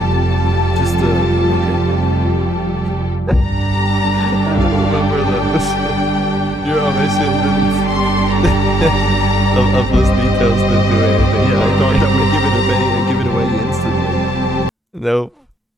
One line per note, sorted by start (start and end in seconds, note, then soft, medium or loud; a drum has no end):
0.00 3.12 F1 soft
0.00 3.12 F2 soft
0.00 3.09 G3 soft
0.00 3.13 F4 soft
0.00 3.09 G4 soft
0.00 3.09 A4 soft
0.00 2.91 A5 medium
3.31 6.61 G1 soft
3.31 6.60 G2 soft
3.31 6.61 G3 soft
3.31 6.61 D4 soft
3.31 6.60 G4 soft
3.31 6.61 A4 soft
3.31 4.53 A#5 medium
3.31 taiko soft
4.57 4.99 F5 medium
4.57 taiko soft
4.99 6.63 G5 medium
6.63 9.90 G1 soft
6.63 9.89 G2 medium
6.63 9.89 G3 soft
6.63 9.89 D4 soft
6.63 9.90 G4 soft
6.63 9.90 A4 soft
6.63 7.86 G5 medium
7.87 8.28 C6 medium
8.29 9.94 A#5 medium
9.92 13.25 G1 medium
9.92 13.25 G2 medium
9.92 13.26 G3 soft
9.92 13.26 C4 medium
9.92 13.26 G4 medium
9.92 13.26 C5 soft
9.92 11.58 D#5 medium
9.92 taiko medium
11.18 taiko soft
11.61 13.30 A#5 medium
13.29 14.69 F1 soft
13.29 14.69 F2 soft
13.29 14.69 G3 soft
13.29 14.69 C4 soft
13.29 14.69 G4 soft
13.29 14.69 C5 soft
13.29 14.69 A5 medium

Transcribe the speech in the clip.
Just uh, okay. I don't remember those. Your omission didn't of of those details didn't do anything. Yeah, I thought me. that would give it away, give it away instantly. Nope.